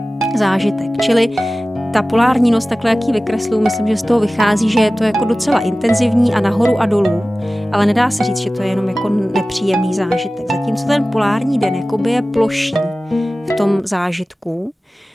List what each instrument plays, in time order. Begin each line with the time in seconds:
Already playing: nylon-string guitar C#3 G#3 C#4
0.21 nylon-string guitar E4, handbells G#5
0.60 nylon-string guitar C#4
0.98 nylon-string guitar G#4, handbells E5
1.37 nylon-string guitar F#2, handbells F#5
1.75 nylon-string guitar C#3
2.13 nylon-string guitar A#3
2.50 nylon-string guitar C#4
2.90 nylon-string guitar A#3
3.26 nylon-string guitar F#4
3.64 nylon-string guitar F#2, handbells F#5
4.03 nylon-string guitar D#3
4.40 nylon-string guitar F#3, handbells B5
4.77 nylon-string guitar A3, handbells A5
5.15 nylon-string guitar F#3, handbells G#5
5.52 nylon-string guitar D#4, handbells F#5
5.89 nylon-string guitar G#2, handbells E5
6.28 nylon-string guitar E3
6.65 nylon-string guitar E4, handbells E5
7.04 nylon-string guitar G#2, handbells D#5
7.42 nylon-string guitar D#3
7.81 nylon-string guitar C4
8.19 nylon-string guitar B2, handbells F#5
8.57 nylon-string guitar F#3
8.95 nylon-string guitar D#4, handbells B5
9.34 nylon-string guitar F#4, handbells A5
9.73 nylon-string guitar D#4, handbells G#5
10.11 nylon-string guitar B4, handbells F#5
10.49 nylon-string guitar C#3, handbells A5
10.87 nylon-string guitar A3
11.24 nylon-string guitar C#4
11.61 nylon-string guitar A4, handbells F#5
11.99 nylon-string guitar C#4
12.36 nylon-string guitar C#5
12.73 nylon-string guitar D#3, handbells D#5
13.11 nylon-string guitar A#3
13.48 nylon-string guitar F#4, handbells E5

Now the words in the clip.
zážitek. Čili ta polární noc, takhle jak ji myslím, že z toho vychází, že je to jako docela intenzivní a nahoru a dolů, ale nedá se říct, že to je jenom jako nepříjemný zážitek. Zatímco ten polární den jakoby je ploší v tom zážitku,